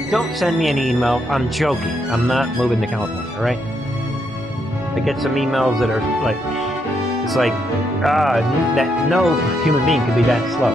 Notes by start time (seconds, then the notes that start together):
0.04 D#2 A3 B3 D#4 F#4 B4 B6
0.25 B3 D#4 F#4 A4
0.46 D#2 A3 D#4 F#4 B4 A6
0.66 B3 D#4 F#4 A4
0.88 D#2 A3 D#4 F#4 B4
1.09 B3 D#4 F#4 A4
1.29 D#2 A3 D#4 F#4 B4
1.49 B3 D#4 F#4 A4
1.70 E2 G#3 E4 B4 E5 G#6
1.92 B3 G#4 G#5
2.03 F#3 F#6
2.13 E2 E3 G#3 E4 B4 E5 E6
2.28 G#3 G#6
2.34 B3 G#4 G#5
2.42 A3 A6
2.54 E2 G#3 E4 B4 E5 G#6
2.77 B3 G#4 G#5
2.87 G#3 G#6
2.98 E2 E3 G#3 E4 B4 E5 E6
3.13 E3 E6
3.20 B3 G#4 G#5
3.26 D3 D6
3.40 A1 A2 C#3 C#4 E4 C#5 E5 C#6
3.50 A2
3.63 A2 A3 C#4 A4 C#5
3.73 A2
3.80 A2
3.85 A1 A2 C#4 E4 C#5 E5
3.96 A2
4.03 A2 A4 C#5
4.08 A2 A3 C#4
4.19 A2
4.25 A1 A2 C#4 E4 C#5 E5
4.33 A2
4.41 A2
4.49 A2 A3 C#4 A4 C#5
4.57 A2
4.64 A2
4.70 A1 A2 A3 C#4 E4 C#5 E5
4.79 A2
4.87 A2
4.93 A2 A3 C#4 A4 C#5
5.02 A2
5.14 D2 F#3 A3 B3 D4 D5
5.56 D2 D3 F#3 A3 D4 F#4 F#5
5.79 D2 D3 A3
5.88 E4 G4 G5
6.00 D2 F#3 D4 F#4 A4 A5
6.22 D2 D3 A3
6.41 D2 D3 F#3 D4 F#4 F#5
6.64 D2 D3 A3
6.74 D4 F#4 F#5
6.84 G1 G2 D3 B3 D4 G4 G5
7.27 G1 G2 D3 A3 C#4 E4 E5
7.48 G1 G2 D3 G3
7.69 G1 G2 D3 B3 D4 D5
7.90 G1 G2 D3 G3
8.11 G1 G2 D3 G3
8.32 G1 G2 D3 G3 E4 G4 G5
8.39 D4 F#4 F#5
8.52 E1 E2 E3 B3 E4 G#4 G#5
8.95 E1 E2 E3 E4 G#4 G#5
9.09 D4 F#4 F#5
9.16 E1 E2 E3 G#3
9.23 G#4 B4 B5
9.37 E1 E2 E3 G#3 B3
9.58 E1 E2 E3 G#3
9.79 E1 E2 E3 B3 E4 G#4 G#5
9.93 D4 F#4 F#5
10.00 E1 E2 E3 G#3
10.07 C#4 E4 E5
10.21 A1 A2 E3 C#4 E4 E5
10.53 D4 F#4 F#5
10.63 A1 C#3 E3 A3 C#4 E4 E5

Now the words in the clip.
don't send me an email. I'm joking. I'm not moving to California. All right. I get some emails that are like, it's like, ah, uh, that no human being could be that slow.